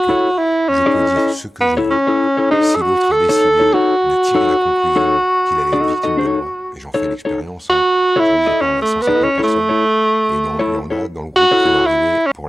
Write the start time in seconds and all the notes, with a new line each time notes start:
Already playing: F#4
0.09 E4 A4 C#5
0.38 E4
0.69 C#4
0.86 E4 A4 D#5
1.16 E4 A4 D#5
1.61 B3
1.77 E4 A4 C#5
1.90 C#4
2.07 E4 A4 C#5
2.37 E4 A4 C#5
2.51 D#4 A4 C#5
2.75 A4
2.81 F#4
3.12 A4
3.29 D#4 A4 C#5
3.59 D#4 A4 C#5
3.73 D#4 F#4 A4 C#5
4.35 D#4 A4 C#5
4.96 D#4 A4 C#5
5.73 D#4 A4 D#5
6.04 D#4 A4 D#5
6.17 D#4 A4 C#5
6.94 D#4 A4 C#5
7.25 D#4 A4 C#5
7.70 F#4
8.16 E4 A4 C#5
8.46 E4 A4 D#5
8.61 C#4
8.82 A3
9.02 B3
9.07 E4 A4 D#5
9.23 C#4
9.38 E4 A4 C#5
9.43 A3
9.69 E4 A4 C#5
10.59 E4 A4 C#5
10.90 E4 A4 C#5
11.36 F#4
11.51 E4 A4 C#5
11.65 E4 A4 C#5
11.86 E4
12.26 C#4